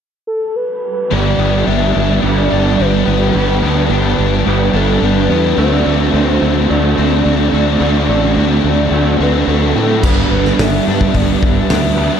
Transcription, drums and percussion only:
10.03 kick, crash
10.45 snare
10.59 snare, open hi-hat
11.01 kick
11.14 kick, open hi-hat
11.43 kick
11.70 snare, open hi-hat

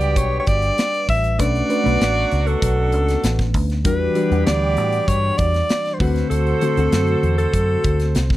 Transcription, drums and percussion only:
0.01 closed hi-hat
0.16 kick, closed hi-hat
0.47 kick, closed hi-hat
0.62 closed hi-hat
0.78 snare, closed hi-hat
0.94 closed hi-hat
1.09 kick, open hi-hat
1.24 closed hi-hat
1.39 kick, closed hi-hat
1.55 closed hi-hat
1.70 closed hi-hat
1.86 closed hi-hat
2.01 snare, closed hi-hat
2.31 closed hi-hat
2.47 closed hi-hat
2.62 kick, closed hi-hat
2.92 closed hi-hat
3.08 snare, closed hi-hat
3.24 snare, closed hi-hat
3.39 kick, snare, closed hi-hat
3.54 kick, open hi-hat
3.70 snare, closed hi-hat
3.85 kick, closed hi-hat
4.15 closed hi-hat
4.32 closed hi-hat
4.47 snare, closed hi-hat
4.77 closed hi-hat
4.93 closed hi-hat
5.08 kick, closed hi-hat
5.38 kick, closed hi-hat
5.54 snare, closed hi-hat
5.69 snare, closed hi-hat
5.86 snare, closed hi-hat
6.00 kick, open hi-hat
6.16 snare, closed hi-hat
6.31 closed hi-hat
6.47 closed hi-hat
6.61 closed hi-hat
6.77 closed hi-hat
6.92 snare, closed hi-hat
7.07 closed hi-hat
7.23 closed hi-hat
7.39 closed hi-hat
7.53 kick, closed hi-hat
7.84 kick, closed hi-hat
8.00 snare, closed hi-hat
8.15 snare, closed hi-hat
8.30 kick, snare

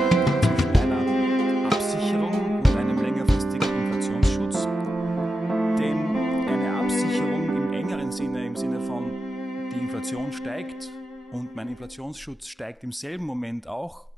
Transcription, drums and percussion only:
0.11 high tom
0.27 mid tom
0.43 mid tom
0.58 floor tom
0.75 kick, closed hi-hat
1.07 closed hi-hat
1.38 closed hi-hat
1.70 cross-stick, closed hi-hat
2.02 closed hi-hat
2.33 closed hi-hat
2.65 kick, closed hi-hat
2.97 closed hi-hat
3.29 kick, closed hi-hat
3.60 cross-stick, closed hi-hat
3.92 closed hi-hat
4.23 kick, closed hi-hat

